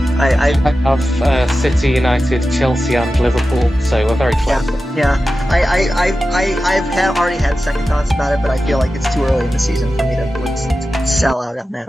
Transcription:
0.00 0.29 C2 loud
0.00 4.28 C3 medium
0.00 4.28 B3 medium
0.00 4.28 D4 medium
0.00 4.28 E4 medium
0.00 0.51 B4 medium
0.00 4.28 E5 medium
0.07 closed hi-hat medium
0.31 0.53 C2 loud
0.31 kick medium
0.31 closed hi-hat medium
0.54 1.22 C2 loud
0.54 4.29 A4 medium
0.54 kick loud
0.54 closed hi-hat medium
1.02 closed hi-hat medium
1.25 1.71 C2 loud
1.25 kick loud
1.25 closed hi-hat medium
1.49 clap loud
1.49 closed hi-hat medium
1.61 closed hi-hat soft
1.72 3.10 C2 loud
1.72 kick medium
1.96 closed hi-hat medium
2.20 closed hi-hat medium
2.43 closed hi-hat medium
2.91 closed hi-hat medium
3.14 3.60 C2 loud
3.14 kick medium
3.14 closed hi-hat medium
3.38 clap loud
3.38 closed hi-hat medium
3.44 closed hi-hat medium
3.50 closed hi-hat medium
3.56 closed hi-hat soft
3.61 4.29 C2 loud
3.61 kick medium
3.85 closed hi-hat medium
4.09 closed hi-hat medium
4.32 4.78 D1 loud
4.32 11.33 C3 medium
4.32 11.33 A3 medium
4.32 8.06 D4 medium
4.32 8.06 F4 medium
4.32 8.06 C5 medium
4.32 8.06 F5 medium
4.32 5.23 A5 medium
4.32 kick loud
4.32 closed hi-hat medium
4.32 crash loud
4.68 cross-stick loud
4.80 closed hi-hat medium
5.03 5.48 D1 loud
5.03 kick medium
5.03 closed hi-hat medium
5.27 5.71 G5 medium
5.27 clap loud
5.27 closed hi-hat medium
5.39 closed hi-hat soft
5.50 7.35 D1 loud
5.50 kick medium
5.63 cross-stick medium
5.74 closed hi-hat medium
5.98 closed hi-hat medium
6.21 6.66 F5 loud
6.21 closed hi-hat medium
6.57 cross-stick loud
6.68 6.91 A5 medium
6.68 closed hi-hat medium
6.92 7.15 G5 medium
6.92 open hi-hat medium
7.16 8.06 F5 medium
7.16 clap loud
7.16 closed hi-hat medium
7.28 closed hi-hat soft
7.39 7.85 D1 loud
7.39 kick medium
7.52 cross-stick medium
7.63 closed hi-hat medium
7.75 cross-stick medium
7.87 8.09 D1 loud
7.87 kick medium
7.87 closed hi-hat medium
8.10 8.78 A1 loud
8.10 11.33 C4 medium
8.10 11.33 G4 medium
8.10 9.97 B4 medium
8.10 11.33 B4 medium
8.10 11.33 G5 medium
8.10 9.01 G5 loud
8.10 kick loud
8.10 closed hi-hat medium
8.46 cross-stick medium
8.58 closed hi-hat medium
8.81 9.26 A1 loud
8.81 kick medium
8.81 closed hi-hat medium
9.05 9.49 F5 medium
9.05 clap loud
9.05 closed hi-hat medium
9.17 closed hi-hat soft
9.28 10.66 A1 loud
9.28 kick medium
9.41 cross-stick medium
9.52 closed hi-hat medium
9.76 closed hi-hat medium
9.99 11.33 C4 medium
9.99 10.44 E5 loud
9.99 closed hi-hat medium
10.35 cross-stick medium
10.46 10.69 G5 medium
10.46 closed hi-hat medium
10.70 11.15 A1 loud
10.70 10.93 F5 medium
10.70 kick medium
10.70 closed hi-hat medium
10.94 11.33 E5 medium
10.94 clap loud
10.94 closed hi-hat medium
11.00 closed hi-hat medium
11.06 closed hi-hat medium
11.11 closed hi-hat soft
11.17 11.33 A1 loud
11.17 kick medium
11.30 cross-stick medium

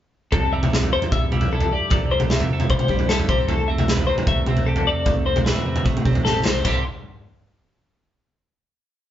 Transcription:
0.32 0.95 C2 medium
0.32 1.11 C3 medium
0.32 0.52 A4 medium
0.32 0.92 A4 medium
0.32 kick loud
0.32 floor tom medium
0.53 1.31 G3 medium
0.53 0.92 E5 medium
0.63 floor tom medium
0.63 mid tom medium
0.73 1.54 E4 medium
0.73 snare medium
0.83 floor tom medium
0.93 1.91 A4 medium
0.93 1.12 C5 medium
1.02 floor tom medium
1.12 1.74 C2 loud
1.12 1.91 G2 medium
1.12 1.52 E5 medium
1.12 kick loud
1.32 2.10 G3 medium
1.32 mid tom medium
1.41 floor tom medium
1.53 2.31 E4 medium
1.53 1.72 A4 medium
1.61 floor tom medium
1.73 1.95 G4 medium
1.73 2.11 D5 medium
1.90 2.38 C2 medium
1.90 2.70 C3 medium
1.90 2.53 A4 medium
1.90 kick loud
1.90 floor tom medium
2.11 2.90 G3 medium
2.11 2.30 C5 medium
2.20 floor tom medium
2.20 mid tom medium
2.30 3.11 E4 soft
2.30 2.70 E5 medium
2.30 snare medium
2.40 floor tom medium
2.50 2.66 C3 medium
2.50 3.28 A4 medium
2.60 floor tom medium
2.60 mid tom medium
2.70 3.30 G2 medium
2.70 2.85 C3 medium
2.70 3.10 C5 medium
2.70 kick loud
2.79 mid tom medium
2.88 3.20 C2 medium
2.88 3.49 G3 medium
2.88 kick medium
2.88 mid tom medium
2.99 floor tom medium
3.09 3.69 E4 medium
3.09 3.29 A4 medium
3.09 snare medium
3.20 floor tom medium
3.29 3.44 C2 medium
3.29 4.09 C3 medium
3.29 3.38 G4 medium
3.29 3.49 C5 medium
3.29 kick loud
3.38 3.88 A4 soft
3.48 4.10 C2 loud
3.48 4.28 A3 medium
3.48 3.68 A4 medium
3.48 floor tom medium
3.68 4.48 C4 medium
3.68 4.06 E5 medium
3.78 floor tom medium
3.78 mid tom medium
3.88 4.85 B4 soft
3.88 snare medium
3.97 floor tom medium
4.07 4.87 C3 medium
4.07 4.27 C5 medium
4.18 floor tom medium
4.27 4.89 C2 loud
4.27 5.06 A3 medium
4.27 4.67 E5 medium
4.27 kick medium
4.46 5.25 C4 medium
4.46 mid tom medium
4.57 floor tom medium
4.66 4.91 G4 medium
4.66 4.86 A4 medium
4.76 floor tom medium
4.87 5.65 C3 medium
4.87 5.46 A4 medium
4.87 5.26 D5 medium
5.06 5.53 C2 medium
5.06 5.84 A3 medium
5.06 kick medium
5.06 floor tom medium
5.26 6.04 C4 medium
5.26 5.45 C5 medium
5.36 floor tom medium
5.36 mid tom medium
5.45 6.43 B4 soft
5.45 5.85 E5 medium
5.45 snare medium
5.56 floor tom medium
5.66 6.44 C3 medium
5.66 5.81 C3 medium
5.76 floor tom medium
5.76 mid tom medium
5.85 6.01 C3 loud
5.85 6.42 A3 medium
5.85 kick loud
5.97 mid tom medium
6.05 6.21 C2 medium
6.05 6.66 C4 medium
6.05 kick medium
6.05 mid tom medium
6.15 floor tom medium
6.25 6.43 A1 medium
6.25 6.44 G4 medium
6.25 6.44 A4 medium
6.25 snare soft
6.45 6.63 B1 medium
6.45 6.64 C3 medium
6.45 6.62 A4 medium
6.45 6.63 C5 medium
6.45 snare medium
6.65 6.83 C2 medium
6.65 6.82 C3 medium
6.65 6.83 G3 medium
6.65 6.83 E4 medium
6.65 6.84 G4 medium
6.65 6.83 C5 medium
6.65 kick medium
6.65 crash medium
6.69 6.84 A4 medium

